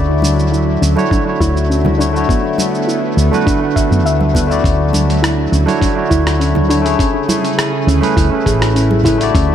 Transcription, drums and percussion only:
0.22 high conga medium
0.22 shaker medium
0.39 shaker soft
0.54 shaker soft
0.83 shaker medium
0.97 high conga medium
0.97 shaker soft
1.11 kick loud
1.11 shaker soft
1.41 kick medium
1.41 shaker medium
1.57 shaker soft
1.72 shaker soft
1.85 high conga medium
1.85 low conga medium
2.01 shaker medium
2.16 shaker soft
2.29 kick loud
2.29 shaker soft
2.58 high conga medium
2.58 shaker medium
2.75 shaker soft
2.89 shaker soft
3.18 shaker medium
3.33 high conga medium
3.33 shaker soft
3.47 kick loud
3.47 shaker soft
3.76 kick loud
3.76 shaker medium
3.92 shaker soft
4.06 shaker soft
4.21 high conga medium
4.35 kick medium
4.35 low conga medium
4.35 shaker medium
4.51 shaker soft
4.64 kick loud
4.64 open hi-hat soft
4.64 shaker soft
4.93 open hi-hat soft
4.93 high conga medium
4.93 shaker medium
5.10 open hi-hat soft
5.10 shaker soft
5.24 cross-stick medium
5.24 open hi-hat soft
5.24 shaker soft
5.53 shaker medium
5.67 open hi-hat soft
5.67 high conga medium
5.67 shaker soft
5.82 kick loud
5.82 open hi-hat soft
5.82 shaker soft
6.11 kick medium
6.11 shaker medium
6.27 cross-stick medium
6.27 open hi-hat soft
6.27 shaker soft
6.41 open hi-hat soft
6.41 shaker soft
6.55 high conga medium
6.55 low conga medium
6.70 open hi-hat soft
6.70 shaker medium
6.86 open hi-hat soft
6.86 shaker soft
6.99 kick loud
6.99 open hi-hat medium
6.99 shaker soft
7.29 open hi-hat soft
7.29 high conga medium
7.29 shaker medium
7.45 open hi-hat soft
7.45 shaker soft
7.59 cross-stick medium
7.59 open hi-hat medium
7.59 shaker soft
7.88 open hi-hat soft
7.88 shaker medium
8.02 open hi-hat soft
8.02 high conga medium
8.02 shaker soft
8.17 kick loud
8.17 open hi-hat medium
8.17 shaker soft
8.46 kick medium
8.46 open hi-hat soft
8.46 shaker medium
8.62 cross-stick medium
8.62 open hi-hat soft
8.62 shaker soft
8.76 open hi-hat soft
8.76 shaker soft
8.91 high conga medium
9.04 kick medium
9.04 open hi-hat soft
9.04 low conga medium
9.04 shaker medium
9.21 open hi-hat soft
9.21 shaker soft
9.35 kick loud
9.35 open hi-hat medium
9.35 shaker soft

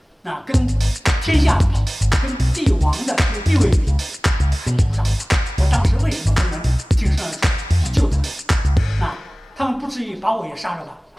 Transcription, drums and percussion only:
0.54 kick loud
0.54 closed hi-hat medium
0.54 shaker medium
0.68 closed hi-hat soft
0.68 shaker soft
0.81 open hi-hat loud
0.95 closed hi-hat soft
0.95 shaker medium
1.07 kick loud
1.07 clap loud
1.07 closed hi-hat medium
1.07 shaker medium
1.22 closed hi-hat soft
1.22 shaker soft
1.34 open hi-hat medium
1.48 closed hi-hat soft
1.48 shaker medium
1.60 kick loud
1.60 closed hi-hat medium
1.60 shaker medium
1.75 closed hi-hat soft
1.75 shaker soft
1.87 open hi-hat loud
2.01 closed hi-hat soft
2.01 shaker medium
2.13 kick loud
2.13 clap loud
2.13 closed hi-hat medium
2.13 shaker medium
2.28 closed hi-hat soft
2.28 shaker soft
2.40 open hi-hat medium
2.54 closed hi-hat soft
2.54 shaker medium
2.66 kick loud
2.66 closed hi-hat medium
2.66 shaker medium
2.81 closed hi-hat soft
2.81 shaker soft
2.93 open hi-hat loud
3.07 closed hi-hat soft
3.07 shaker medium
3.19 kick loud
3.19 clap loud
3.19 closed hi-hat medium
3.19 shaker medium
3.34 closed hi-hat soft
3.34 shaker soft
3.46 open hi-hat medium
3.60 closed hi-hat soft
3.60 shaker medium
3.72 kick loud
3.72 closed hi-hat medium
3.72 shaker medium
3.87 closed hi-hat soft
3.87 shaker soft
3.99 open hi-hat loud
4.13 closed hi-hat soft
4.13 shaker medium
4.25 kick loud
4.25 clap loud
4.25 closed hi-hat medium
4.25 shaker medium
4.40 closed hi-hat soft
4.40 shaker soft
4.52 open hi-hat loud
4.66 closed hi-hat soft
4.66 shaker medium
4.79 kick loud
4.79 closed hi-hat medium
4.79 shaker medium
4.93 closed hi-hat soft
4.93 shaker soft
5.05 open hi-hat loud
5.19 closed hi-hat soft
5.19 shaker medium
5.31 kick loud
5.31 clap loud
5.31 closed hi-hat medium
5.31 shaker medium
5.46 closed hi-hat soft
5.46 shaker soft
5.58 open hi-hat loud
5.73 closed hi-hat soft
5.73 shaker medium
5.85 kick loud
5.85 closed hi-hat medium
5.85 shaker medium
5.99 closed hi-hat soft
5.99 shaker soft
6.11 open hi-hat loud
6.26 closed hi-hat soft
6.26 shaker medium
6.37 kick loud
6.37 clap loud
6.37 closed hi-hat medium
6.37 shaker medium
6.52 closed hi-hat soft
6.52 shaker soft
6.64 open hi-hat loud
6.79 closed hi-hat soft
6.79 shaker medium
6.91 kick loud
6.91 closed hi-hat medium
6.91 shaker medium
7.05 closed hi-hat soft
7.05 shaker soft
7.17 open hi-hat loud
7.32 closed hi-hat soft
7.32 shaker medium
7.44 kick loud
7.44 clap loud
7.44 closed hi-hat medium
7.44 shaker medium
7.58 closed hi-hat soft
7.58 shaker soft
7.71 open hi-hat loud
7.85 closed hi-hat soft
7.85 shaker medium
7.97 kick loud
7.97 closed hi-hat medium
7.97 shaker medium
8.12 closed hi-hat soft
8.12 shaker soft
8.24 open hi-hat loud
8.38 closed hi-hat soft
8.38 shaker medium
8.50 kick loud
8.50 clap loud
8.50 closed hi-hat medium
8.50 shaker medium
8.65 closed hi-hat soft
8.65 shaker soft
8.77 kick loud
8.77 crash medium

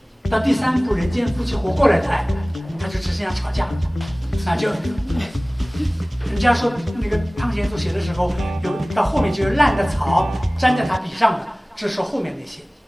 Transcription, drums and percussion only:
0.26 kick medium
0.26 closed hi-hat medium
0.26 shekere medium
0.40 shekere soft
0.51 closed hi-hat soft
0.51 shekere medium
0.65 shekere soft
0.76 closed hi-hat medium
0.76 shekere medium
0.91 kick medium
0.91 shekere soft
1.01 kick soft
1.01 closed hi-hat soft
1.01 shekere medium
1.16 closed hi-hat soft
1.16 shekere soft
1.26 closed hi-hat medium
1.26 shekere medium
1.41 shekere soft
1.52 kick medium
1.52 closed hi-hat soft
1.52 shekere medium
1.66 shekere soft
1.76 kick medium
1.76 closed hi-hat medium
1.76 shekere medium
1.92 shekere soft
2.03 closed hi-hat soft
2.03 shekere medium
2.18 closed hi-hat soft
2.18 shekere soft
2.29 kick medium
2.29 closed hi-hat medium
2.29 shekere medium
2.43 shekere soft
2.54 closed hi-hat soft
2.54 shekere medium
2.69 shekere soft
2.80 closed hi-hat medium
2.80 shekere medium
2.93 kick medium
2.93 shekere soft
3.05 kick soft
3.05 closed hi-hat soft
3.05 shekere medium
3.20 shekere soft
3.30 closed hi-hat medium
3.30 shekere medium
3.45 shekere soft
3.56 kick medium
3.56 closed hi-hat soft
3.56 shekere medium
3.70 closed hi-hat soft
3.70 shekere soft
3.81 kick medium
3.81 closed hi-hat soft
3.81 shekere medium
3.97 shekere soft
4.07 closed hi-hat soft
4.07 shekere medium
4.21 closed hi-hat soft
4.21 shekere soft
4.33 kick medium
4.33 closed hi-hat medium
4.33 shekere medium
4.47 shekere soft
4.58 closed hi-hat soft
4.58 shekere medium
4.72 snare medium
4.72 shekere soft
4.84 closed hi-hat medium
4.84 shekere medium
4.98 kick medium
4.98 shekere soft
5.09 kick medium
5.09 closed hi-hat soft
5.09 shekere medium
5.23 closed hi-hat soft
5.23 shekere soft
5.34 closed hi-hat medium
5.34 shekere medium
5.48 shekere soft
5.60 kick medium
5.60 snare medium
5.60 closed hi-hat soft
5.60 shekere medium
5.74 snare medium
5.74 shekere soft
5.85 kick medium
5.85 closed hi-hat medium
5.85 shekere medium
6.00 snare medium
6.00 shekere soft
6.11 snare soft
6.11 closed hi-hat soft
6.11 shekere medium
6.25 snare medium
6.25 closed hi-hat soft
6.25 shekere soft
6.36 kick medium
6.36 closed hi-hat medium
6.36 shekere medium
6.50 shekere soft
6.62 closed hi-hat soft
6.62 shekere medium
6.75 snare medium
6.75 shekere soft
6.87 closed hi-hat medium
6.87 shekere medium
7.01 kick medium
7.01 shekere soft
7.12 kick medium
7.12 closed hi-hat soft
7.12 shekere medium
7.26 shekere soft
7.37 closed hi-hat medium
7.37 shekere medium
7.51 shekere soft
7.63 kick medium
7.63 snare medium
7.63 closed hi-hat soft
7.63 shekere medium
7.77 snare medium
7.77 closed hi-hat soft
7.77 shekere soft
7.89 closed hi-hat medium
7.89 shekere medium
8.03 shekere soft
8.14 closed hi-hat soft
8.14 shekere medium
8.28 snare medium
8.28 closed hi-hat soft
8.28 shekere soft
8.38 kick medium
8.38 closed hi-hat medium
8.38 claves soft
8.38 shekere medium
8.53 high conga medium
8.53 shekere soft
8.64 closed hi-hat soft
8.64 shekere medium
8.80 snare medium
8.80 high conga medium
8.80 shekere soft
8.90 closed hi-hat medium
8.90 claves medium
8.90 shekere medium
9.05 kick medium
9.05 high conga medium
9.05 shekere soft
9.16 kick medium
9.16 closed hi-hat soft
9.16 high conga medium
9.16 claves medium
9.16 shekere medium
9.30 closed hi-hat soft
9.30 high conga medium
9.30 shekere soft
9.41 closed hi-hat medium
9.41 shekere medium
9.55 shekere soft
9.67 kick medium
9.67 snare medium
9.67 closed hi-hat soft
9.67 high conga medium
9.67 claves medium
9.67 shekere medium
9.81 snare medium
9.81 shekere soft
9.91 kick medium
9.91 closed hi-hat medium
9.91 high conga medium
9.91 shekere medium
10.06 snare medium
10.06 claves medium
10.06 shekere soft
10.17 closed hi-hat soft
10.17 high conga medium
10.17 shekere medium
10.32 snare medium
10.32 closed hi-hat soft
10.32 shekere soft
10.43 kick medium
10.43 closed hi-hat medium
10.43 claves medium
10.43 shekere medium
10.58 shekere soft
10.69 closed hi-hat soft
10.69 shekere medium
10.83 snare medium
10.83 high conga medium
10.83 shekere soft
10.94 closed hi-hat medium
10.94 claves medium
10.94 shekere medium

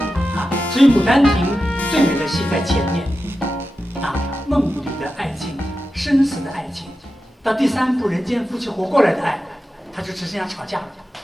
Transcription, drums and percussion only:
0.15 bombo low medium
0.15 high conga soft
0.15 long guiro medium
0.34 high conga medium
0.52 bombo rim medium
0.52 high conga medium
0.52 short guiro medium
0.70 short guiro medium
0.88 high conga soft
0.88 low conga medium
0.88 long guiro medium
1.24 bombo low medium
1.24 bombo rim medium
1.24 high conga medium
1.24 short guiro medium
1.42 bombo rim medium
1.42 short guiro medium
1.61 bombo low medium
1.61 high conga soft
1.61 long guiro medium
1.79 high conga medium
1.97 bombo rim medium
1.97 high conga medium
1.97 short guiro medium
2.15 short guiro medium
2.33 high conga soft
2.33 low conga medium
2.33 long guiro medium
2.51 high conga medium
2.69 bombo low medium
2.69 bombo rim medium
2.69 high conga medium
2.69 short guiro medium
2.88 bombo rim medium
2.88 short guiro medium
3.06 bombo low medium
3.06 high conga soft
3.06 long guiro medium
3.24 high conga medium
3.42 bombo rim medium
3.42 high conga medium
3.42 short guiro medium
3.60 short guiro medium
3.78 high conga soft
3.78 long guiro medium
4.14 bombo low medium
4.14 bombo rim medium
4.14 high conga medium
4.14 short guiro medium
4.33 bombo rim medium
4.33 short guiro medium
4.50 bombo low medium
4.50 high conga soft
4.50 long guiro medium
4.68 high conga medium
4.86 bombo rim medium
4.86 high conga medium
4.86 short guiro medium
5.05 short guiro medium
5.23 high conga soft
5.23 long guiro medium
5.41 high conga medium
5.59 bombo low medium
5.59 bombo rim medium
5.59 high conga medium
5.59 short guiro medium
5.77 bombo rim medium
5.77 short guiro medium
5.95 bombo low medium
5.95 high conga soft
5.95 long guiro medium
6.14 high conga medium
6.31 bombo rim medium
6.31 high conga medium
6.31 short guiro medium
6.50 short guiro medium
6.68 high conga soft
6.68 long guiro medium
7.04 bombo low medium
7.04 bombo rim medium
7.04 high conga medium
7.04 short guiro medium
7.22 bombo rim medium
7.22 short guiro medium
7.40 bombo low medium
7.40 high conga soft
7.40 long guiro medium
7.58 high conga medium
7.76 bombo rim medium
7.76 high conga medium
7.76 short guiro medium
7.94 high conga medium
7.94 short guiro medium
8.13 long guiro medium
8.31 low conga medium
8.49 bombo low medium
8.49 bombo rim medium
8.49 low conga medium
8.49 short guiro medium
8.67 bombo rim medium
8.67 low conga medium
8.67 short guiro medium

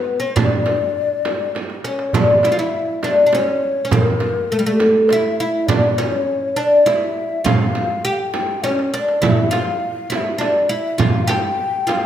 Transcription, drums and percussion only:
0.07 darbuka ka soft
0.37 frame drum medium
0.37 darbuka dum medium
0.66 darbuka tek medium
0.66 frame drum medium
1.25 darbuka tek medium
1.25 frame drum medium
1.41 darbuka ka soft
1.55 darbuka tek medium
1.55 frame drum medium
1.70 darbuka ka medium
1.84 darbuka tek medium
1.99 darbuka ka medium
2.13 darbuka dum medium
2.13 frame drum medium
2.43 darbuka tek medium
2.43 frame drum medium
3.03 darbuka tek medium
3.03 frame drum medium
3.18 darbuka ka soft
3.33 darbuka tek medium
3.33 frame drum medium
3.63 darbuka ka soft
3.91 frame drum medium
3.91 darbuka dum medium
4.20 darbuka tek medium
4.20 frame drum medium
4.80 darbuka tek medium
4.80 frame drum medium
4.95 darbuka ka soft
5.09 darbuka tek medium
5.09 frame drum medium
5.68 darbuka dum medium
5.68 frame drum medium
5.98 darbuka tek medium
5.98 frame drum medium
6.57 darbuka tek medium
6.72 darbuka ka soft
6.87 darbuka tek medium
6.87 frame drum medium
7.16 darbuka ka soft
7.46 darbuka dum medium
7.46 frame drum medium
7.75 darbuka tek medium
7.75 frame drum medium
8.34 darbuka tek medium
8.34 frame drum medium
8.50 darbuka ka soft
8.64 darbuka tek soft
8.64 frame drum medium
8.79 darbuka ka medium
8.94 darbuka tek medium
9.08 darbuka ka medium
9.23 frame drum medium
9.23 darbuka dum medium
9.53 darbuka tek medium
9.53 frame drum medium
10.12 darbuka tek medium
10.12 frame drum medium
10.41 darbuka tek medium
10.41 frame drum medium
10.72 darbuka ka soft
10.99 frame drum medium
10.99 darbuka dum medium
11.29 darbuka tek medium
11.29 frame drum medium
11.88 darbuka tek medium
11.88 frame drum medium

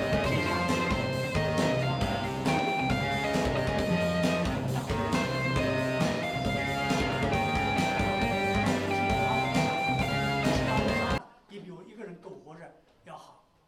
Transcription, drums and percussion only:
0.02 open hi-hat medium
0.13 kick loud
0.24 kick medium
0.24 open hi-hat medium
0.46 open hi-hat medium
0.68 snare loud
0.68 open hi-hat medium
0.91 kick loud
0.91 open hi-hat medium
1.13 open hi-hat medium
1.35 kick loud
1.35 open hi-hat soft
1.57 snare loud
1.57 open hi-hat medium
1.79 open hi-hat soft
2.01 kick loud
2.01 open hi-hat medium
2.24 open hi-hat soft
2.45 snare loud
2.45 open hi-hat medium
2.67 open hi-hat soft
2.90 kick medium
2.90 open hi-hat medium
3.12 open hi-hat medium
3.33 snare loud
3.33 open hi-hat medium
3.45 kick loud
3.57 open hi-hat medium
3.67 kick loud
3.78 kick medium
3.78 open hi-hat medium
4.01 open hi-hat medium
4.23 snare loud
4.23 open hi-hat medium
4.45 kick loud
4.45 open hi-hat medium
4.68 open hi-hat medium
4.90 kick medium
4.90 open hi-hat medium
5.12 snare loud
5.12 open hi-hat medium
5.34 open hi-hat soft
5.56 kick medium
5.56 open hi-hat medium
5.78 open hi-hat soft
6.00 snare medium
6.00 open hi-hat medium
6.23 open hi-hat soft
6.45 kick medium
6.45 open hi-hat medium
6.67 open hi-hat soft
6.89 snare loud
6.89 open hi-hat medium
7.00 kick medium
7.12 open hi-hat soft
7.23 kick medium
7.34 kick medium
7.34 open hi-hat medium
7.55 kick medium
7.55 open hi-hat soft
7.78 snare loud
7.78 open hi-hat medium
7.99 kick loud
7.99 open hi-hat medium
8.22 kick medium
8.22 open hi-hat medium
8.44 open hi-hat soft
8.55 kick medium
8.66 snare loud
8.66 open hi-hat medium
8.88 open hi-hat medium
9.10 kick loud
9.10 open hi-hat medium
9.32 open hi-hat medium
9.54 snare loud
9.54 open hi-hat medium
9.78 open hi-hat medium
9.99 kick medium
9.99 open hi-hat medium
10.22 open hi-hat soft
10.44 snare loud
10.44 open hi-hat medium
10.55 kick loud
10.67 open hi-hat soft
10.77 kick medium
10.88 kick medium
10.88 open hi-hat medium
11.10 kick medium
11.10 open hi-hat medium

